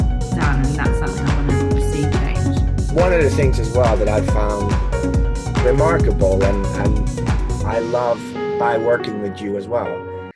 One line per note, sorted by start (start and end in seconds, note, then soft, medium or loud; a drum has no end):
0.00 0.82 D3 medium
0.00 0.81 F#3 medium
0.00 0.82 B3 medium
0.00 0.77 F#5 medium
0.10 0.19 B1 medium
0.10 0.14 F#5 medium
0.21 0.28 A#4 medium
0.21 open hi-hat loud
0.21 mid tom medium
0.32 0.40 B1 medium
0.32 0.39 F#3 loud
0.32 closed hi-hat medium
0.32 mid tom medium
0.42 0.49 F#4 medium
0.42 kick loud
0.42 clap loud
0.42 closed hi-hat medium
0.53 0.57 F#4 medium
0.53 closed hi-hat soft
0.64 0.72 B1 medium
0.64 0.68 A#4 medium
0.64 open hi-hat loud
0.74 0.83 B1 medium
0.74 0.85 F#5 medium
0.74 closed hi-hat soft
0.85 4.25 C#3 medium
0.85 7.67 F#3 medium
0.85 4.25 A#3 medium
0.85 0.92 F#4 medium
0.85 1.41 A#4 loud
0.85 kick loud
0.85 closed hi-hat medium
0.96 1.04 F#1 medium
0.96 1.00 F#5 medium
1.07 1.11 F#4 medium
1.07 open hi-hat loud
1.17 1.26 C#2 medium
1.17 1.24 F#5 loud
1.17 closed hi-hat soft
1.28 1.35 C#5 loud
1.28 kick loud
1.28 clap loud
1.28 closed hi-hat medium
1.39 1.46 F#4 medium
1.50 1.58 F#1 medium
1.50 2.05 G#4 medium
1.50 1.54 C#5 loud
1.50 open hi-hat loud
1.60 1.69 F#1 medium
1.60 1.67 C#4 loud
1.60 closed hi-hat soft
1.71 1.78 C#4 medium
1.71 kick loud
1.71 closed hi-hat medium
1.82 1.90 F#1 medium
1.82 1.86 F#5 medium
1.92 1.99 A#4 medium
1.92 open hi-hat loud
2.03 2.12 F#1 medium
2.03 2.10 F#5 loud
2.03 closed hi-hat medium
2.14 2.55 F#4 medium
2.14 2.21 C#5 loud
2.14 kick loud
2.14 clap loud
2.14 closed hi-hat medium
2.25 2.31 F#4 medium
2.25 closed hi-hat soft
2.35 2.44 F#1 medium
2.35 2.39 C#5 loud
2.35 open hi-hat loud
2.35 mid tom medium
2.46 2.55 F#1 medium
2.46 2.53 C#4 loud
2.46 closed hi-hat soft
2.46 mid tom medium
2.57 2.64 F#4 medium
2.57 kick loud
2.57 closed hi-hat medium
2.67 2.76 F#1 medium
2.67 2.72 F#5 medium
2.78 2.82 F#4 medium
2.78 kick medium
2.78 open hi-hat loud
2.89 2.97 C#2 medium
2.89 2.96 F#5 loud
2.89 closed hi-hat medium
3.00 4.20 A#4 medium
3.00 3.06 C#5 loud
3.00 kick loud
3.00 clap loud
3.00 closed hi-hat medium
3.10 3.17 F#4 medium
3.21 3.30 F#1 medium
3.21 3.25 C#5 loud
3.21 open hi-hat loud
3.32 3.40 F#1 medium
3.32 3.39 C#4 loud
3.32 closed hi-hat medium
3.32 mid tom medium
3.42 3.49 C#4 medium
3.42 kick loud
3.42 closed hi-hat medium
3.53 3.62 F#1 medium
3.53 3.57 F#5 medium
3.64 3.71 A#4 medium
3.64 open hi-hat loud
3.64 mid tom medium
3.75 3.83 F#1 medium
3.75 3.81 F#5 loud
3.75 closed hi-hat medium
3.75 mid tom medium
3.85 3.92 C#5 loud
3.85 kick loud
3.85 clap loud
3.85 closed hi-hat medium
3.96 4.03 F#4 medium
3.96 closed hi-hat soft
4.07 4.15 F#1 medium
4.07 4.11 C#5 loud
4.07 open hi-hat loud
4.17 4.26 F#1 medium
4.17 4.24 C#4 loud
4.17 closed hi-hat medium
4.28 7.68 D#3 medium
4.28 7.68 B3 medium
4.28 4.35 F#4 medium
4.28 4.84 B4 loud
4.28 kick loud
4.28 closed hi-hat medium
4.39 4.47 B1 medium
4.39 4.43 F#5 medium
4.50 4.54 F#4 medium
4.50 open hi-hat loud
4.60 4.69 F#1 medium
4.60 4.67 F#5 loud
4.60 closed hi-hat medium
4.71 4.78 C#5 loud
4.71 kick loud
4.71 clap loud
4.71 closed hi-hat medium
4.82 4.89 F#4 medium
4.92 5.01 B1 medium
4.92 5.48 A#4 medium
4.92 4.97 C#5 loud
4.92 open hi-hat loud
5.03 5.12 B1 medium
5.03 5.10 C#4 loud
5.03 closed hi-hat medium
5.14 5.21 C#4 medium
5.14 kick loud
5.14 closed hi-hat medium
5.25 5.33 B1 medium
5.25 5.29 F#5 medium
5.35 5.42 B4 medium
5.35 open hi-hat loud
5.46 5.55 B1 medium
5.46 5.53 F#5 loud
5.46 closed hi-hat medium
5.57 5.97 G#4 medium
5.57 5.63 C#5 loud
5.57 kick loud
5.57 clap loud
5.57 closed hi-hat medium
5.67 5.74 F#4 medium
5.67 closed hi-hat soft
5.78 5.87 B1 medium
5.78 5.82 C#5 loud
5.78 open hi-hat loud
5.78 mid tom medium
5.89 5.97 B1 medium
5.89 5.96 C#4 loud
5.89 closed hi-hat medium
5.89 mid tom medium
6.00 6.06 F#4 medium
6.00 kick loud
6.00 closed hi-hat medium
6.10 6.19 B1 medium
6.10 6.14 F#5 medium
6.10 closed hi-hat soft
6.21 6.25 F#4 medium
6.21 kick medium
6.21 open hi-hat loud
6.32 6.40 F#1 medium
6.32 6.38 F#5 loud
6.32 closed hi-hat medium
6.42 7.62 B4 medium
6.42 6.49 C#5 loud
6.42 kick loud
6.42 clap loud
6.42 closed hi-hat medium
6.53 6.60 F#4 medium
6.53 closed hi-hat soft
6.64 6.72 B1 medium
6.64 6.68 C#5 loud
6.64 open hi-hat loud
6.75 6.83 B1 medium
6.75 6.81 C#4 loud
6.75 closed hi-hat medium
6.75 mid tom medium
6.85 6.92 C#4 medium
6.85 kick loud
6.85 closed hi-hat medium
6.96 7.05 B1 medium
6.96 7.00 F#5 medium
6.96 closed hi-hat soft
7.07 7.11 C#5 medium
7.07 open hi-hat loud
7.07 mid tom medium
7.17 7.26 B1 medium
7.17 7.28 A#4 loud
7.17 closed hi-hat medium
7.17 mid tom medium
7.28 7.35 F#4 medium
7.28 kick loud
7.28 clap loud
7.28 closed hi-hat medium
7.39 7.43 F#4 medium
7.39 closed hi-hat soft
7.50 7.58 B1 medium
7.50 7.56 F#4 medium
7.50 open hi-hat loud
7.60 7.69 F#1 medium
7.60 7.67 B4 medium
7.60 closed hi-hat medium
7.71 10.31 F#2 medium
7.71 10.31 F#3 medium
7.71 10.31 C#4 medium
7.71 10.31 A#4 medium
7.71 8.27 A#4 medium
7.71 downlifter medium
8.35 8.91 G#4 medium
9.00 9.40 F#4 medium
9.85 10.31 A#4 medium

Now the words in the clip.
done. And that's something I want to see change. One of the things as well that I found remarkable and, and I love by working with you as well